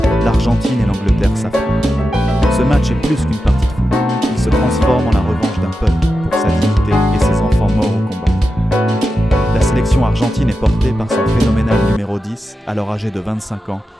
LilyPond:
<<
  \new Staff \with { instrumentName = "Grand piano" } { \time 4/4 \key a \major \tempo 4 = 100 << { <e' cis''>16 r2. <g' e''>16 <b' g''>16 <g' e''>16~ | <g' e''>16 r2. r8. | r1 | r1 |
r1 | } \\ { <a cis' g' a' b'>2 r8 <a cis' g' cis''>4 r8 | <a c' dis' b'>2 r8 <a c' dis' fis'>4 <a c' dis' b'>8 | <gis d' fis' cis''>2 r8 <gis d' fis' cis''>4 <gis d' fis' gis'>8 | <a cis' fis' b'>2 r8 <a cis' fis' b'>4 <a cis' fis' b'>8 |
<a cis' g' b'>2 r8 <a cis' g' b' cis''>4 <a cis' g' b'>8 | } >> }
  \new Staff \with { instrumentName = "Fretless electric bass" } { \clef bass \time 4/4 \key a \major a,,8 a,,8 r16 b,,16 r16 a,,16 a,8 r16 a,,16 cis,8 bes,,8 | b,,8 b,,8 r16 dis,16 r16 c,16 r16 b,,16 b,8 r16 b,,16 d,16 dis,16 | e,8 e,8 r16 fis,16 r16 e,16 e8 r16 e,16 gis,8 gis,,8 | a,,8 a,,8 a,8 r16 fis,16 r16 a,,16 a,8 r16 a,,16 g,,16 gis,,16 |
a,,8 a,,8 r16 b,,16 r16 a,,16 a,8 r16 a,,16 cis,8 bes,,8 | }
  \new DrumStaff \with { instrumentName = "Drums" } \drummode { \time 4/4 <hh bd>16 sn16 <hh bd>16 sn16 <hh sn>8 hh16 bd16 <hh bd>8 hh8 <hh sn>8 hho8 | <hh bd>8 <hh bd>8 <hh sn>8 hh16 <bd sn>16 <hh bd>8 hh16 sn16 <hh sn>8 <hho bd>8 | <hh bd>16 sn16 <hh bd>8 <hh sn>8 hh16 <bd sn>16 <hh bd>8 hh16 sn16 <hh sn>16 bd16 hho8 | <hh bd>8 <hh bd>16 sn16 <hh sn>8 hh16 <bd sn>16 <hh bd>8 hh16 sn16 <hh sn>8 <hho bd>8 |
<hh bd>8 <hh bd>8 <hh sn>8 hh16 <bd sn>16 <hh bd>8 hh16 sn16 <hh sn>8 hho8 | }
>>